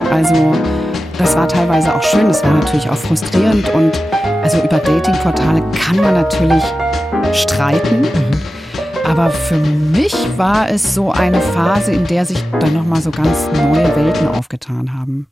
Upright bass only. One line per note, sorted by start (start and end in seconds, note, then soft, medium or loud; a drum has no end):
0.04 0.33 D2 medium
0.34 0.63 C2 medium
0.64 0.81 C#2 medium
0.94 1.23 D#2 medium
1.24 1.53 C2 medium
1.53 1.82 D2 loud
1.83 2.01 D#2 medium
2.03 muted upright bass stroke soft
2.13 2.31 F2 medium
2.33 muted upright bass stroke soft
2.43 2.61 F#2 medium
2.73 3.03 A#2 medium
3.04 3.33 G#2 medium
3.34 3.63 F#2 medium
3.63 3.93 F2 medium
3.93 4.11 D#2 medium
4.12 muted upright bass stroke soft
4.23 4.53 G#2 medium
4.53 4.82 F2 medium
4.83 5.13 D#2 loud
5.13 5.43 C#2 medium
5.43 5.72 G#1 medium
5.73 6.02 A1 medium
6.03 6.32 C#2 loud
6.33 6.62 C2 medium
6.63 6.92 C#2 loud
6.93 7.23 D#2 medium
7.23 7.52 F2 medium
7.53 7.82 G#2 medium
7.82 8.12 A#2 medium
8.13 8.43 G2 medium
8.44 8.54 F2 medium
8.54 8.62 D2 soft
8.63 8.73 A#1 medium
8.74 9.03 D#2 medium
9.04 9.16 D2 medium
9.14 9.24 A#1 soft
9.24 9.33 A1 medium
9.34 9.51 C2 medium
9.64 9.93 C#2 medium
9.94 10.12 D#2 medium
10.14 muted upright bass stroke soft
10.24 10.35 B1 medium
10.35 10.44 G#1 medium
10.45 10.54 F1 medium
10.54 10.83 D#2 medium
10.84 11.02 C2 medium
11.04 muted upright bass stroke soft
11.14 11.44 D2 medium
11.44 11.74 G2 medium
11.75 12.04 A#2 medium
12.04 12.34 C#3 medium
12.34 12.64 A#2 medium
12.65 12.94 G#2 medium
12.94 13.04 F2 medium
13.04 13.14 C#2 medium
13.15 13.24 B1 medium
13.24 13.54 D#2 medium
13.54 13.84 D2 medium
13.84 14.14 A#1 medium
14.15 14.39 G1 medium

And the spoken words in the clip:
Also das war teilweise auch schön, es war natürlich auch frustrierend und also über Datingportale kann man natürlich streiten. Mhm. Aber für mich war es so eine Phase, in der sich dann nochmal so ganz neue Welten aufgetan haben.